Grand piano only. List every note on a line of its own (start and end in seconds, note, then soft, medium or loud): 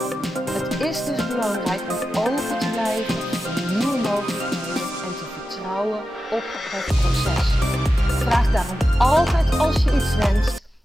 0.00 0.44 C3 medium
0.00 0.44 G3 medium
0.00 0.45 C4 medium
0.00 0.45 D#4 medium
0.00 0.45 C5 loud
0.47 0.56 C3 medium
0.47 0.56 G3 medium
0.47 0.56 C4 medium
0.47 0.57 D#4 medium
0.47 0.57 C5 loud
0.58 1.15 C3 medium
0.58 1.16 G3 medium
0.58 1.16 C4 medium
0.58 1.16 D#4 medium
0.58 1.16 C5 medium
1.18 2.34 A3 medium
1.18 2.35 C4 medium
1.18 2.35 F4 medium
1.18 2.36 C5 loud
2.37 2.47 A3 medium
2.37 2.47 C4 medium
2.37 2.47 F4 medium
2.37 2.47 C5 loud
2.48 3.06 A3 medium
2.48 3.06 C4 medium
2.48 3.07 F4 medium
2.48 3.07 C5 medium
3.08 4.02 C3 medium
3.08 4.02 G3 medium
3.08 4.03 C4 medium
3.08 4.03 D#4 medium
3.08 4.03 C5 loud
4.03 4.97 C3 medium
4.03 4.97 G3 medium
4.03 4.98 C4 medium
4.03 4.98 D#4 medium
4.03 4.98 C5 loud